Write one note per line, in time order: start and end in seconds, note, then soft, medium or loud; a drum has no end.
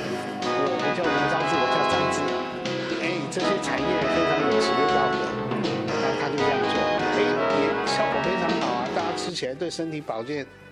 0.03 0.41 G#1 medium
0.03 0.29 G#2 medium
0.03 1.09 D#3 medium
0.03 0.30 F#3 medium
0.03 1.10 G#3 medium
0.03 0.30 B3 medium
0.03 1.09 B3 medium
0.03 0.31 D#4 medium
0.03 1.10 F#4 medium
0.03 kick soft
0.41 0.78 A#1 loud
0.41 0.67 G#2 medium
0.41 0.67 F#3 medium
0.41 0.65 F#3 medium
0.41 0.64 B3 medium
0.41 0.67 B3 medium
0.41 0.65 B3 medium
0.41 0.64 D#4 medium
0.41 0.68 D#4 medium
0.41 0.65 F#4 medium
0.41 0.65 G#4 medium
0.41 0.65 D#5 medium
0.41 kick soft
0.41 hi-hat pedal medium
0.41 ride medium
0.66 0.80 A#3 medium
0.66 0.79 C#4 medium
0.66 0.80 D#4 medium
0.66 0.79 F#4 medium
0.66 0.80 C#5 medium
0.66 ride medium
0.78 1.02 B1 medium
0.78 1.05 G#2 medium
0.78 0.89 F#3 medium
0.78 1.05 F#3 medium
0.78 0.89 B3 medium
0.78 0.91 B3 medium
0.78 1.06 B3 medium
0.78 0.89 D#4 medium
0.78 1.06 D#4 medium
0.78 0.91 F#4 medium
0.78 0.91 G#4 medium
0.78 0.91 D#5 loud
0.78 kick soft
0.78 ride medium
1.01 1.37 B3 medium
1.01 1.37 D#4 medium
1.01 1.38 D#4 loud
1.01 1.37 F#4 medium
1.01 1.38 G#4 loud
1.01 1.38 B4 loud
1.01 1.38 F#5 loud
1.01 muted upright bass stroke soft
1.01 kick loud
1.01 crash medium
1.16 1.53 C#2 loud
1.16 1.42 G#2 medium
1.16 1.42 F#3 medium
1.16 1.42 B3 medium
1.16 1.42 D#4 medium
1.16 hi-hat pedal medium
1.39 2.52 C3 loud
1.39 2.52 E3 loud
1.39 2.52 G#3 loud
1.39 2.52 F#4 loud
1.39 2.52 C5 loud
1.39 2.52 E5 loud
1.39 2.52 G#5 loud
1.39 ride medium
1.52 1.79 G#2 medium
1.52 1.89 G#2 medium
1.52 1.79 F#3 medium
1.52 1.79 C4 medium
1.52 1.80 E4 medium
1.52 kick soft
1.52 ride medium
1.90 2.27 F#2 loud
1.90 2.16 G#2 medium
1.90 2.16 F#3 medium
1.90 2.16 C4 medium
1.90 2.17 E4 medium
1.90 kick soft
1.90 hi-hat pedal medium
1.90 ride medium
2.14 2.63 E3 medium
2.14 2.63 G#3 medium
2.14 2.63 C4 medium
2.14 2.63 F#4 loud
2.14 ride medium
2.27 2.64 E2 medium
2.27 2.53 G#2 medium
2.27 2.54 F#3 medium
2.27 2.54 C4 medium
2.27 2.54 E4 medium
2.27 kick soft
2.27 ride medium
2.52 kick medium
2.64 2.88 C2 loud
2.64 2.90 G#2 medium
2.64 2.90 F#3 medium
2.64 2.90 C4 medium
2.64 2.91 E4 medium
2.64 kick soft
2.64 hi-hat pedal medium
2.64 ride medium
2.78 snare soft
2.89 muted upright bass stroke soft
2.89 snare medium
2.89 ride medium
3.01 3.39 C#2 medium
3.01 3.27 C#3 medium
3.01 3.27 E3 medium
3.01 3.28 B3 medium
3.01 3.28 D#4 medium
3.01 kick soft
3.01 ride medium
3.38 3.76 D#2 medium
3.38 3.64 C#3 medium
3.38 3.65 E3 medium
3.38 3.52 G#3 medium
3.38 3.65 B3 medium
3.38 3.52 B3 medium
3.38 3.65 D#4 medium
3.38 3.51 D#4 medium
3.38 3.52 E4 medium
3.38 3.52 G#4 medium
3.38 3.52 D#5 medium
3.38 kick soft
3.38 snare soft
3.38 hi-hat pedal medium
3.38 ride medium
3.64 3.76 E3 medium
3.64 3.76 G#3 medium
3.64 3.76 B3 medium
3.64 3.76 C#4 medium
3.64 3.76 E4 medium
3.64 3.76 G#4 medium
3.64 3.76 C#5 medium
3.64 kick medium
3.64 ride medium
3.76 4.13 C#2 medium
3.76 4.02 C#3 medium
3.76 4.02 E3 medium
3.76 4.00 G#3 medium
3.76 4.03 B3 medium
3.76 4.00 B3 medium
3.76 4.02 B3 medium
3.76 4.02 D#4 medium
3.76 4.03 D#4 medium
3.76 4.02 E4 medium
3.76 4.01 G#4 medium
3.76 4.02 D#5 loud
3.76 kick soft
3.76 ride medium
4.01 4.39 G#3 medium
4.01 4.39 B3 medium
4.01 4.39 E4 medium
4.01 4.39 G#4 loud
4.01 4.39 D#5 medium
4.01 4.39 E5 loud
4.01 kick loud
4.01 crash medium
4.12 4.50 E2 loud
4.12 4.39 C#3 medium
4.12 4.39 E3 medium
4.12 4.39 B3 medium
4.12 4.40 D#4 medium
4.12 hi-hat pedal medium
4.37 4.86 F#3 loud
4.37 5.51 A3 medium
4.37 4.86 C#4 loud
4.37 5.27 C#4 loud
4.37 4.86 E4 loud
4.37 5.27 E4 loud
4.37 5.51 F#4 loud
4.37 4.86 A4 loud
4.37 5.51 A4 loud
4.37 5.26 C#5 loud
4.37 5.51 F#5 loud
4.50 4.76 F#2 soft
4.50 4.88 F#2 medium
4.50 4.76 E3 medium
4.50 4.77 A3 medium
4.50 4.77 C#4 medium
4.50 kick soft
4.50 ride medium
4.88 5.25 C#2 medium
4.88 5.14 F#2 medium
4.88 5.14 E3 medium
4.88 5.14 A3 medium
4.88 5.15 C#4 medium
4.88 kick soft
4.88 hi-hat pedal medium
4.88 ride medium
5.12 snare soft
5.12 ride medium
5.26 5.62 B1 medium
5.26 5.51 B2 medium
5.26 5.52 D#3 medium
5.26 5.52 A3 medium
5.26 5.52 C4 medium
5.26 mid tom medium
5.38 mid tom medium
5.51 mid tom medium
5.63 5.99 A1 medium
5.63 5.89 B2 medium
5.63 5.89 D#3 medium
5.63 5.89 A3 medium
5.63 5.90 C4 medium
5.63 snare medium
5.63 hi-hat pedal medium
5.86 6.35 G#3 loud
5.86 6.35 D#4 medium
5.86 6.35 F#4 medium
5.86 6.35 A#4 loud
5.86 kick medium
5.86 crash loud
6.00 6.37 E1 medium
6.00 6.26 E3 medium
6.00 6.26 A#3 medium
6.00 6.27 D#4 medium
6.00 6.27 G#4 medium
6.00 kick soft
6.37 6.74 G#1 loud
6.37 6.53 D#3 medium
6.37 6.63 E3 medium
6.37 6.53 G#3 medium
6.37 6.64 A#3 medium
6.37 6.54 B3 medium
6.37 6.64 D#4 medium
6.37 6.53 G#4 loud
6.37 6.64 G#4 medium
6.37 6.53 D#5 loud
6.37 6.53 F#5 loud
6.37 6.39 A#5 medium
6.37 6.53 B5 loud
6.37 kick soft
6.37 hi-hat pedal medium
6.37 ride medium
6.52 6.62 G5 medium
6.61 7.00 B2 medium
6.61 6.99 D#3 medium
6.61 7.00 G#3 loud
6.61 6.99 F#4 medium
6.61 6.95 B4 medium
6.61 6.99 D#5 medium
6.61 6.99 G#5 loud
6.61 snare soft
6.75 7.11 D#2 medium
6.75 7.00 E3 medium
6.75 7.01 A#3 medium
6.75 7.01 D#4 medium
6.75 7.02 G#4 medium
6.75 kick soft
6.75 ride medium
6.97 7.36 B3 medium
6.97 7.36 D#4 loud
6.97 7.36 D#4 medium
6.97 7.36 F#4 medium
6.97 7.34 G#4 medium
6.97 7.35 B4 loud
6.97 7.35 F#5 loud
6.97 kick medium
6.97 crash medium
7.12 7.49 B1 loud
7.12 7.38 E3 medium
7.12 7.38 A#3 medium
7.12 7.38 D#4 medium
7.12 7.39 G#4 medium
7.12 hi-hat pedal medium
7.35 7.71 G#3 medium
7.35 7.84 G#3 loud
7.35 7.70 C#4 medium
7.35 7.71 C#4 medium
7.35 7.84 C#4 loud
7.35 7.71 E4 medium
7.35 7.84 E4 medium
7.35 7.71 G#4 medium
7.35 7.71 A#4 medium
7.35 7.84 A#4 loud
7.35 7.70 E5 loud
7.49 7.86 A#1 medium
7.49 7.75 A#2 soft
7.49 7.76 G#3 medium
7.49 7.76 C#4 medium
7.49 7.76 E4 medium
7.49 kick soft
7.49 ride medium
7.72 7.86 D#4 medium
7.72 7.86 F#4 medium
7.72 7.86 G#4 medium
7.72 7.86 B4 medium
7.72 7.86 F#5 medium
7.86 8.23 C#2 loud
7.86 8.12 A#2 medium
7.86 8.08 C#3 medium
7.86 8.10 E3 medium
7.86 8.11 G#3 medium
7.86 8.13 G#3 medium
7.86 8.12 C#4 medium
7.86 8.11 E4 medium
7.86 8.13 E4 medium
7.86 8.11 A#4 medium
7.86 8.10 C#5 medium
7.86 8.11 G#5 loud
7.86 kick soft
7.86 hi-hat pedal medium
7.86 ride medium
8.09 8.61 C#3 medium
8.09 8.61 G3 medium
8.09 8.61 A#3 medium
8.09 8.61 G4 medium
8.09 8.61 C#5 medium
8.09 8.61 E5 medium
8.09 8.61 A#5 loud
8.23 8.60 D#2 medium
8.23 8.49 D#3 medium
8.23 8.49 G3 medium
8.23 8.50 C#4 medium
8.23 8.51 E4 medium
8.23 kick soft
8.23 ride medium
8.48 snare medium
8.61 8.97 E2 loud
8.61 8.87 D#3 medium
8.61 8.87 G3 medium
8.61 8.88 C#4 medium
8.61 8.88 E4 medium
8.61 kick soft
8.61 hi-hat pedal medium
8.61 ride medium
8.85 9.29 F#3 loud
8.85 9.29 B3 medium
8.85 9.29 D#4 medium
8.85 9.29 G#4 loud
8.85 ride medium
8.99 9.24 G#2 medium
8.99 9.29 G#2 medium
8.99 9.25 F#3 medium
8.99 9.25 B3 medium
8.99 9.25 D#4 medium
8.99 kick soft
8.99 ride medium